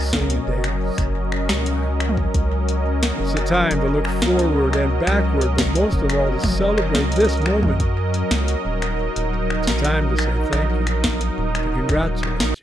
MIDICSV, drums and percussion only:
0, 0, Header, 1, 2, 480
1, 0, Start_track
1, 0, Key_signature, 6, "major"
1, 0, Tempo, 681818
1, 331, Time_signature, 4, 2, 24, 8
1, 8831, End_track
2, 0, Start_track
2, 0, Title_t, "Drums"
2, 91, Note_on_c, 9, 36, 86
2, 91, Note_on_c, 9, 38, 117
2, 161, Note_off_c, 9, 36, 0
2, 161, Note_off_c, 9, 38, 0
2, 210, Note_on_c, 9, 42, 68
2, 281, Note_off_c, 9, 42, 0
2, 450, Note_on_c, 9, 26, 62
2, 450, Note_on_c, 9, 42, 56
2, 521, Note_off_c, 9, 26, 0
2, 521, Note_off_c, 9, 42, 0
2, 690, Note_on_c, 9, 26, 36
2, 690, Note_on_c, 9, 42, 69
2, 691, Note_on_c, 9, 36, 88
2, 761, Note_off_c, 9, 26, 0
2, 761, Note_off_c, 9, 36, 0
2, 761, Note_off_c, 9, 42, 0
2, 931, Note_on_c, 9, 26, 54
2, 1001, Note_off_c, 9, 26, 0
2, 1050, Note_on_c, 9, 38, 120
2, 1121, Note_off_c, 9, 38, 0
2, 1170, Note_on_c, 9, 42, 69
2, 1241, Note_off_c, 9, 42, 0
2, 1411, Note_on_c, 9, 26, 79
2, 1411, Note_on_c, 9, 42, 37
2, 1471, Note_on_c, 9, 45, 79
2, 1481, Note_off_c, 9, 26, 0
2, 1481, Note_off_c, 9, 42, 0
2, 1531, Note_on_c, 9, 36, 111
2, 1541, Note_off_c, 9, 45, 0
2, 1601, Note_off_c, 9, 36, 0
2, 1650, Note_on_c, 9, 42, 68
2, 1651, Note_on_c, 9, 36, 122
2, 1721, Note_off_c, 9, 36, 0
2, 1721, Note_off_c, 9, 42, 0
2, 1891, Note_on_c, 9, 42, 57
2, 1961, Note_off_c, 9, 42, 0
2, 2131, Note_on_c, 9, 38, 120
2, 2131, Note_on_c, 9, 42, 68
2, 2201, Note_off_c, 9, 38, 0
2, 2201, Note_off_c, 9, 42, 0
2, 2371, Note_on_c, 9, 26, 58
2, 2371, Note_on_c, 9, 42, 54
2, 2441, Note_off_c, 9, 26, 0
2, 2441, Note_off_c, 9, 42, 0
2, 2611, Note_on_c, 9, 42, 66
2, 2681, Note_off_c, 9, 42, 0
2, 2851, Note_on_c, 9, 26, 51
2, 2921, Note_off_c, 9, 26, 0
2, 2971, Note_on_c, 9, 38, 120
2, 3041, Note_off_c, 9, 38, 0
2, 3091, Note_on_c, 9, 42, 66
2, 3161, Note_off_c, 9, 42, 0
2, 3331, Note_on_c, 9, 26, 74
2, 3331, Note_on_c, 9, 42, 36
2, 3402, Note_off_c, 9, 26, 0
2, 3402, Note_off_c, 9, 42, 0
2, 3571, Note_on_c, 9, 26, 75
2, 3571, Note_on_c, 9, 42, 69
2, 3641, Note_off_c, 9, 26, 0
2, 3641, Note_off_c, 9, 42, 0
2, 3811, Note_on_c, 9, 42, 54
2, 3881, Note_off_c, 9, 42, 0
2, 3931, Note_on_c, 9, 36, 89
2, 3931, Note_on_c, 9, 38, 123
2, 4001, Note_off_c, 9, 36, 0
2, 4001, Note_off_c, 9, 38, 0
2, 4051, Note_on_c, 9, 42, 67
2, 4121, Note_off_c, 9, 42, 0
2, 4171, Note_on_c, 9, 36, 85
2, 4241, Note_off_c, 9, 36, 0
2, 4291, Note_on_c, 9, 26, 58
2, 4291, Note_on_c, 9, 42, 52
2, 4362, Note_off_c, 9, 26, 0
2, 4362, Note_off_c, 9, 42, 0
2, 4531, Note_on_c, 9, 26, 35
2, 4531, Note_on_c, 9, 36, 87
2, 4531, Note_on_c, 9, 42, 66
2, 4531, Note_on_c, 9, 45, 80
2, 4601, Note_off_c, 9, 36, 0
2, 4602, Note_off_c, 9, 26, 0
2, 4602, Note_off_c, 9, 42, 0
2, 4602, Note_off_c, 9, 45, 0
2, 4771, Note_on_c, 9, 26, 50
2, 4842, Note_off_c, 9, 26, 0
2, 4891, Note_on_c, 9, 38, 124
2, 4962, Note_off_c, 9, 38, 0
2, 5011, Note_on_c, 9, 42, 62
2, 5041, Note_off_c, 9, 42, 0
2, 5041, Note_on_c, 9, 42, 52
2, 5071, Note_off_c, 9, 42, 0
2, 5071, Note_on_c, 9, 42, 41
2, 5101, Note_off_c, 9, 42, 0
2, 5101, Note_on_c, 9, 42, 34
2, 5131, Note_off_c, 9, 42, 0
2, 5131, Note_on_c, 9, 42, 27
2, 5161, Note_off_c, 9, 42, 0
2, 5161, Note_on_c, 9, 42, 23
2, 5191, Note_off_c, 9, 42, 0
2, 5191, Note_on_c, 9, 42, 18
2, 5221, Note_off_c, 9, 42, 0
2, 5221, Note_on_c, 9, 42, 15
2, 5251, Note_on_c, 9, 26, 74
2, 5291, Note_off_c, 9, 42, 0
2, 5321, Note_off_c, 9, 26, 0
2, 5371, Note_on_c, 9, 36, 107
2, 5371, Note_on_c, 9, 45, 82
2, 5441, Note_off_c, 9, 36, 0
2, 5441, Note_off_c, 9, 45, 0
2, 5491, Note_on_c, 9, 36, 123
2, 5491, Note_on_c, 9, 42, 66
2, 5561, Note_off_c, 9, 36, 0
2, 5561, Note_off_c, 9, 42, 0
2, 5731, Note_on_c, 9, 42, 53
2, 5801, Note_off_c, 9, 42, 0
2, 5851, Note_on_c, 9, 38, 124
2, 5921, Note_off_c, 9, 38, 0
2, 5971, Note_on_c, 9, 42, 62
2, 6041, Note_off_c, 9, 42, 0
2, 6211, Note_on_c, 9, 26, 59
2, 6211, Note_on_c, 9, 42, 51
2, 6281, Note_off_c, 9, 26, 0
2, 6281, Note_off_c, 9, 42, 0
2, 6451, Note_on_c, 9, 42, 63
2, 6521, Note_off_c, 9, 42, 0
2, 6691, Note_on_c, 9, 26, 51
2, 6761, Note_off_c, 9, 26, 0
2, 6811, Note_on_c, 9, 38, 118
2, 6881, Note_off_c, 9, 38, 0
2, 6931, Note_on_c, 9, 42, 61
2, 7001, Note_off_c, 9, 42, 0
2, 7171, Note_on_c, 9, 26, 75
2, 7171, Note_on_c, 9, 42, 36
2, 7241, Note_off_c, 9, 26, 0
2, 7241, Note_off_c, 9, 42, 0
2, 7411, Note_on_c, 9, 26, 77
2, 7411, Note_on_c, 9, 42, 65
2, 7481, Note_off_c, 9, 26, 0
2, 7481, Note_off_c, 9, 42, 0
2, 7651, Note_on_c, 9, 26, 51
2, 7651, Note_on_c, 9, 42, 52
2, 7721, Note_off_c, 9, 26, 0
2, 7721, Note_off_c, 9, 42, 0
2, 7771, Note_on_c, 9, 36, 86
2, 7771, Note_on_c, 9, 38, 121
2, 7841, Note_off_c, 9, 36, 0
2, 7841, Note_off_c, 9, 38, 0
2, 7891, Note_on_c, 9, 42, 62
2, 7961, Note_off_c, 9, 42, 0
2, 8131, Note_on_c, 9, 26, 62
2, 8131, Note_on_c, 9, 42, 50
2, 8201, Note_off_c, 9, 26, 0
2, 8201, Note_off_c, 9, 42, 0
2, 8371, Note_on_c, 9, 26, 37
2, 8371, Note_on_c, 9, 36, 81
2, 8371, Note_on_c, 9, 42, 62
2, 8441, Note_off_c, 9, 26, 0
2, 8441, Note_off_c, 9, 42, 0
2, 8442, Note_off_c, 9, 36, 0
2, 8611, Note_on_c, 9, 26, 53
2, 8681, Note_off_c, 9, 26, 0
2, 8731, Note_on_c, 9, 38, 111
2, 8801, Note_off_c, 9, 38, 0
2, 8831, End_track
0, 0, End_of_file